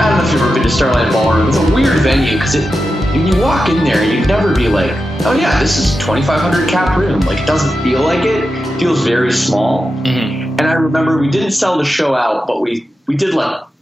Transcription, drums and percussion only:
0.20 high tom medium
0.36 snare medium
0.64 kick medium
0.79 kick medium
0.94 kick medium
1.10 snare medium
1.24 mid tom medium
1.54 snare loud
1.68 kick medium
1.84 snare loud
1.98 floor tom medium
2.12 kick loud
2.12 open hi-hat soft
2.72 snare loud
2.72 open hi-hat soft
3.02 kick medium
3.32 kick loud
3.32 open hi-hat soft
3.94 snare loud
3.94 open hi-hat soft
4.24 kick medium
4.55 kick loud
4.55 open hi-hat soft
5.19 snare medium
5.19 open hi-hat soft
5.52 kick medium
5.70 snare soft
5.84 kick medium
5.84 open hi-hat soft
6.36 snare soft
6.52 snare medium
6.52 open hi-hat soft
6.87 kick medium
7.22 kick medium
7.22 crash medium
8.64 cross-stick medium

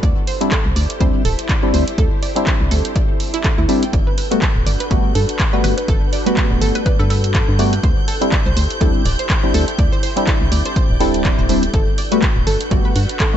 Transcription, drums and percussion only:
0.03 kick loud
0.03 closed hi-hat medium
0.27 open hi-hat loud
0.41 closed hi-hat medium
0.52 kick loud
0.52 clap loud
0.52 closed hi-hat medium
0.76 open hi-hat loud
0.90 closed hi-hat medium
1.01 kick loud
1.01 closed hi-hat medium
1.25 open hi-hat loud
1.39 closed hi-hat medium
1.49 kick loud
1.49 clap loud
1.49 closed hi-hat medium
1.74 open hi-hat loud
1.88 closed hi-hat medium
1.98 kick loud
1.98 closed hi-hat medium
2.23 open hi-hat loud
2.36 closed hi-hat medium
2.47 kick loud
2.47 clap loud
2.47 closed hi-hat medium
2.71 open hi-hat loud
2.85 closed hi-hat medium
2.96 kick loud
2.96 closed hi-hat medium
3.20 open hi-hat loud
3.34 closed hi-hat medium
3.44 kick loud
3.44 clap loud
3.44 closed hi-hat medium
3.69 open hi-hat loud
3.83 closed hi-hat medium
3.93 kick loud
3.93 closed hi-hat medium
4.18 open hi-hat loud
4.32 closed hi-hat medium
4.42 kick loud
4.42 clap loud
4.42 closed hi-hat medium
4.67 open hi-hat loud
4.80 closed hi-hat medium
4.91 kick loud
4.91 closed hi-hat medium
5.15 open hi-hat loud
5.29 closed hi-hat medium
5.39 kick loud
5.39 clap loud
5.39 closed hi-hat medium
5.64 open hi-hat loud
5.78 closed hi-hat medium
5.88 kick loud
5.88 closed hi-hat medium
6.13 open hi-hat loud
6.26 closed hi-hat medium
6.37 kick loud
6.37 clap loud
6.37 closed hi-hat medium
6.62 open hi-hat loud
6.75 closed hi-hat medium
6.86 kick loud
6.86 closed hi-hat medium
7.10 open hi-hat loud
7.24 closed hi-hat medium
7.35 kick loud
7.35 clap loud
7.35 closed hi-hat medium
7.59 open hi-hat loud
7.73 closed hi-hat medium
7.83 kick loud
7.83 closed hi-hat soft
8.08 open hi-hat loud
8.22 closed hi-hat medium
8.32 kick loud
8.32 clap loud
8.32 closed hi-hat medium
8.57 open hi-hat loud
8.70 closed hi-hat medium
8.81 kick loud
8.81 closed hi-hat medium
9.05 open hi-hat loud
9.19 closed hi-hat medium
9.30 kick loud
9.30 clap loud
9.30 closed hi-hat medium
9.54 open hi-hat loud
9.68 closed hi-hat medium
9.79 kick loud
9.79 closed hi-hat soft
10.03 open hi-hat loud
10.17 closed hi-hat medium
10.27 kick loud
10.27 clap loud
10.27 closed hi-hat medium
10.52 open hi-hat loud
10.65 closed hi-hat medium
10.76 kick loud
10.76 closed hi-hat medium
11.01 open hi-hat loud
11.14 closed hi-hat medium
11.25 kick loud
11.25 clap loud
11.25 closed hi-hat medium
11.49 open hi-hat loud
11.63 closed hi-hat medium
11.74 kick loud
11.74 closed hi-hat soft
11.98 open hi-hat loud
12.12 closed hi-hat medium
12.22 kick loud
12.22 clap loud
12.22 closed hi-hat medium
12.47 open hi-hat loud
12.61 closed hi-hat medium
12.71 kick loud
12.71 closed hi-hat medium
12.96 open hi-hat loud
13.09 closed hi-hat medium
13.20 kick loud
13.20 clap loud
13.20 closed hi-hat medium

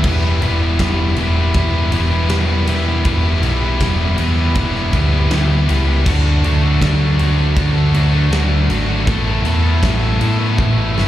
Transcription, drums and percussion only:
0.04 kick loud
0.04 crash loud
0.42 ride medium
0.79 kick medium
0.79 snare loud
0.79 ride loud
1.16 ride medium
1.54 kick loud
1.54 ride loud
1.92 ride medium
2.29 snare loud
2.29 ride loud
2.67 ride medium
3.05 kick loud
3.05 ride loud
3.43 ride medium
3.80 kick medium
3.80 snare loud
3.80 ride loud
4.18 ride medium
4.55 kick loud
4.55 ride loud
4.75 snare soft
4.93 kick medium
4.93 ride medium
5.31 snare loud
5.31 ride loud
5.69 ride medium
6.06 kick loud
6.06 crash loud
6.44 ride medium
6.81 kick loud
6.81 snare loud
6.81 ride loud
7.19 ride medium
7.57 kick loud
7.57 ride loud
7.94 ride medium
8.32 snare loud
8.32 ride loud
8.70 ride medium
9.07 kick loud
9.07 ride loud
9.45 ride medium
9.83 kick medium
9.83 snare loud
9.83 ride loud
10.21 ride medium
10.58 kick loud
10.58 high tom medium
10.98 snare medium

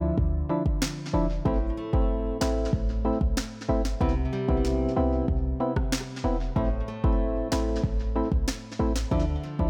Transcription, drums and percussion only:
0.18 kick medium
0.66 kick medium
0.82 finger snap medium
0.82 snare loud
1.46 kick loud
1.93 kick loud
2.41 finger snap medium
2.41 snare loud
2.73 kick medium
3.21 kick loud
3.37 finger snap medium
3.37 snare loud
3.85 snare medium
4.01 kick loud
4.49 kick loud
4.65 snare medium
5.28 kick medium
5.76 kick medium
5.76 cross-stick loud
5.92 finger snap medium
5.92 snare loud
6.56 kick loud
7.04 kick loud
7.52 finger snap medium
7.52 snare loud
7.84 kick medium
8.32 kick loud
8.48 finger snap medium
8.48 snare loud
8.96 snare medium
9.11 kick loud
9.59 kick loud

